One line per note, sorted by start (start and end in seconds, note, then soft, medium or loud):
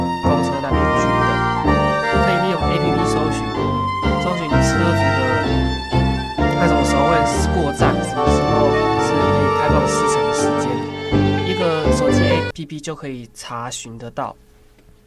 0.00 0.69 A#5 medium
0.24 0.44 F2 medium
0.24 0.43 C3 medium
0.24 0.44 F3 medium
0.24 0.44 A#3 medium
0.24 0.44 F4 medium
0.28 0.50 D5 medium
0.52 0.61 C5 medium
0.63 0.67 D5 medium
0.70 0.90 D#2 medium
0.70 0.90 D#3 medium
0.70 0.91 G3 medium
0.70 0.90 A#3 medium
0.70 0.91 F4 medium
0.70 1.62 G4 medium
0.70 1.19 A#4 medium
0.70 1.60 C6 medium
0.74 1.21 D#5 medium
0.92 1.61 A#1 medium
0.92 1.61 A#2 medium
0.92 1.60 D#3 medium
0.92 1.61 G3 medium
0.92 1.62 A#3 medium
0.96 1.62 F4 medium
1.20 1.63 A#4 medium
1.20 1.52 G5 medium
1.56 1.61 A5 medium
1.64 1.84 D2 medium
1.64 1.84 D3 medium
1.64 1.84 G3 medium
1.64 1.84 A#3 medium
1.64 1.85 G4 medium
1.64 2.01 D5 medium
1.64 2.48 G5 medium
1.64 2.60 A#5 medium
1.64 2.03 A#5 medium
2.02 2.57 A#4 medium
2.02 2.57 D5 medium
2.02 2.46 F5 medium
2.12 2.32 D2 medium
2.12 2.32 D3 medium
2.12 2.32 G3 medium
2.12 2.32 A#3 medium
2.12 2.32 G4 medium
2.49 2.54 G5 medium
2.58 2.80 D2 medium
2.58 2.80 D3 medium
2.58 2.80 F#3 medium
2.58 2.80 A3 medium
2.58 2.80 F#4 medium
2.58 2.96 A4 medium
2.58 2.95 D5 medium
2.58 2.94 F#5 medium
2.58 3.07 A5 medium
2.82 3.52 A1 medium
2.82 3.52 A2 medium
2.82 3.51 D3 medium
2.82 3.52 F#3 soft
2.82 3.52 A3 medium
2.86 3.53 F#4 medium
2.97 3.52 F#4 soft
2.97 3.52 A4 soft
2.97 3.29 D5 medium
3.07 3.56 A5 medium
3.55 3.75 G1 medium
3.55 3.76 G1 medium
3.55 3.75 G2 medium
3.55 3.75 D3 medium
3.55 3.75 G3 medium
3.55 3.76 A#3 medium
3.55 3.75 D4 medium
3.55 3.75 G4 medium
3.55 3.75 A#4 medium
3.55 4.50 C6 medium
4.02 4.23 D2 medium
4.02 4.23 D3 medium
4.02 4.23 G3 medium
4.02 4.23 A#3 soft
4.02 4.23 D4 medium
4.02 4.23 G4 medium
4.02 4.23 A#4 medium
4.02 4.28 F5 medium
4.30 4.39 D#5 medium
4.40 4.45 F5 medium
4.49 4.70 C2 medium
4.49 4.70 C3 medium
4.49 4.70 G3 medium
4.49 4.70 A#3 medium
4.49 4.70 C4 medium
4.49 4.70 E4 medium
4.49 4.70 A#4 medium
4.49 5.42 A#4 medium
4.49 4.98 E5 medium
4.49 4.95 G5 medium
4.49 5.45 A#5 medium
4.72 5.20 G1 medium
4.72 5.41 G1 medium
4.72 5.41 G2 medium
4.72 5.40 C3 medium
4.72 5.41 G3 medium
4.72 5.42 A#3 medium
4.72 5.41 C4 medium
4.72 5.41 E4 medium
4.72 5.42 E4 medium
4.72 5.41 A#4 medium
4.99 5.42 E5 medium
4.99 5.42 G5 medium
4.99 5.31 A#5 medium
5.20 5.44 A#1 medium
5.28 5.33 A1 soft
5.34 5.39 A#1 medium
5.39 5.45 B1 medium
5.43 5.64 C2 medium
5.43 5.64 C3 medium
5.43 5.64 G3 medium
5.43 5.64 A3 medium
5.43 5.64 F4 medium
5.43 5.65 F4 medium
5.43 5.64 G4 medium
5.43 5.65 A4 medium
5.43 6.39 A5 medium
5.91 6.12 C2 medium
5.91 6.12 C3 medium
5.91 6.12 G3 medium
5.91 6.12 A3 medium
5.91 6.11 F4 medium
5.91 6.12 F4 medium
5.91 6.11 G4 medium
5.91 6.11 A4 medium
5.91 6.14 A5 medium
6.17 6.22 G5 medium
6.29 6.34 A5 medium
6.37 6.58 D2 medium
6.37 6.58 D3 medium
6.37 6.58 F3 medium
6.37 6.58 A#3 medium
6.37 6.58 D4 medium
6.37 6.58 F4 medium
6.37 6.58 A#4 medium
6.37 7.33 F5 medium
6.37 6.87 A#5 medium
6.42 7.30 D5 medium
6.42 6.86 F5 medium
6.60 7.26 D2 medium
6.60 7.09 D2 medium
6.60 7.29 D3 medium
6.60 7.29 F3 medium
6.60 7.30 A#3 medium
6.60 7.29 D4 medium
6.60 7.29 F4 medium
6.60 7.30 F4 medium
6.60 7.29 A#4 medium
6.88 7.31 F5 medium
6.88 7.31 A#5 medium
6.88 7.20 D6 medium
7.09 7.32 C#2 medium
7.15 7.21 C2 soft
7.21 7.27 C#2 medium
7.27 7.33 D2 medium
7.32 7.53 D#2 medium
7.32 7.53 D#3 medium
7.32 7.53 G3 medium
7.32 7.53 A#3 medium
7.32 7.52 D#4 medium
7.32 7.52 G4 medium
7.32 7.53 G4 medium
7.32 7.52 A#4 medium
7.32 8.25 G5 medium
7.79 7.99 A#1 medium
7.79 8.00 A#1 medium
7.79 8.00 A#2 medium
7.79 7.99 D#3 medium
7.79 7.99 G3 medium
7.79 8.00 A#3 medium
7.79 7.99 D#4 medium
7.79 7.99 G4 medium
7.79 8.00 G4 medium
7.79 7.99 A#4 medium
7.79 8.02 D5 medium
8.04 8.09 C5 medium
8.15 9.06 F#4 medium
8.15 8.97 A4 medium
8.15 8.76 D5 medium
8.25 8.46 D2 medium
8.25 8.45 D3 medium
8.25 8.46 F#3 medium
8.25 8.46 A3 medium
8.25 8.46 D4 medium
8.25 8.46 F#4 medium
8.25 8.46 A4 medium
8.25 9.21 A5 medium
8.46 9.16 A1 medium
8.46 8.96 A1 medium
8.46 9.16 A2 medium
8.46 9.15 D3 medium
8.46 9.16 F#3 medium
8.46 9.17 A3 medium
8.46 9.17 D4 medium
8.46 9.17 F#4 medium
8.46 9.17 A4 medium
8.73 8.84 D#5 loud
8.96 9.19 F1 medium
8.96 10.61 A4 medium
8.96 10.61 A#4 medium
8.96 10.60 D5 medium
9.02 9.08 E2 soft
9.09 9.15 F2 medium
9.14 9.21 F#2 medium
9.20 9.40 G1 medium
9.20 9.40 G2 medium
9.20 9.40 D3 medium
9.20 9.40 A3 medium
9.20 9.40 A#3 medium
9.20 9.40 G4 medium
9.20 9.40 A4 medium
9.20 10.15 A#5 medium
9.66 9.88 D2 medium
9.66 10.36 D2 medium
9.66 9.68 D3 medium
9.66 10.35 D3 medium
9.66 10.36 G3 soft
9.66 10.37 A#3 medium
9.66 10.36 G4 medium
9.66 10.36 A4 medium
9.71 10.38 G4 medium
10.14 10.40 A5 medium
10.37 11.09 G1 medium
10.37 11.09 G2 medium
10.37 11.08 D3 medium
10.37 11.08 A3 soft
10.37 11.09 A#3 medium
10.37 11.09 G4 medium
10.37 11.09 A4 medium
10.37 10.66 G5 medium
10.41 11.10 G4 medium
10.65 10.89 A#5 medium
10.91 11.16 A4 medium
11.12 11.32 G1 medium
11.12 11.32 G2 medium
11.12 11.32 D3 medium
11.12 11.32 A3 medium
11.12 11.33 B3 medium
11.12 11.33 G4 medium
11.12 11.39 G4 medium
11.12 11.33 A4 medium
11.38 11.62 A4 medium
11.61 11.84 B4 medium
11.84 12.04 D2 medium
11.84 12.05 D3 medium
11.84 12.04 A3 medium
11.84 12.04 B3 medium
11.84 12.04 G4 medium
11.84 12.04 A4 medium
11.84 12.10 C5 medium
12.07 12.28 G1 medium
12.07 12.28 G2 medium
12.07 12.27 D3 medium
12.07 12.28 A3 medium
12.07 12.28 B3 medium
12.07 12.28 G4 medium
12.07 12.28 A4 medium
12.07 12.32 D5 loud
12.31 12.51 B4 medium